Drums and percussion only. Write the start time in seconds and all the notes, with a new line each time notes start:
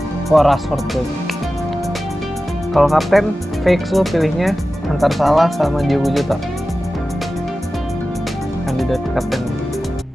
0.26 shaker
0.37 kick, djembe tone, shaker
0.52 djembe bass, shaker
0.64 djembe slap
0.78 djembe slap, shaker
0.90 kick, snare, shaker
1.04 djembe slap, djembe tone, shaker
1.30 djembe slap, shaker
1.42 kick, shaker
1.57 djembe tone, djembe bass, shaker
1.84 shaker
1.95 snare, shaker
2.10 djembe slap, djembe tone, shaker
2.36 shaker
2.48 kick, shaker
2.62 djembe bass, shaker
2.74 kick, djembe slap
2.89 djembe tone, shaker
3.01 snare, shaker
3.16 shaker
3.40 djembe bass, shaker
3.53 kick, shaker
3.67 djembe tone, djembe bass, shaker
3.95 shaker
4.06 snare, shaker
4.20 djembe slap, djembe tone, shaker
4.47 shaker
4.58 kick, djembe tone, shaker
4.72 djembe bass, shaker
4.85 kick, djembe slap
5.00 djembe slap, shaker
5.11 snare, shaker
5.26 djembe slap, djembe tone, shaker
5.53 shaker
5.63 kick, shaker
5.79 djembe tone, djembe bass, shaker
6.05 shaker
6.16 snare, shaker
6.31 djembe slap, djembe tone, shaker
6.57 shaker
6.69 kick, shaker
6.83 djembe bass, shaker
6.95 kick, djembe slap
7.10 djembe tone, shaker
7.21 snare, shaker
7.37 shaker
7.63 djembe bass, shaker
7.74 kick, shaker
7.89 djembe tone, djembe bass, shaker
8.15 shaker
8.27 snare, shaker
8.41 djembe slap, djembe tone, shaker
8.68 shaker
8.79 kick, djembe tone, shaker
8.93 djembe bass, shaker
9.06 kick, djembe slap
9.20 djembe slap, shaker
9.32 snare, shaker
9.47 djembe slap, djembe tone, shaker
9.73 shaker
9.84 kick, closed hi-hat, shaker
9.99 closed hi-hat, djembe tone, djembe bass, shaker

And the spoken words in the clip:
Wah Rashford berarti. Kalau kapten, fix lu pilihnya antar Salah sama Diogo Jota. Kandidat kapten lu.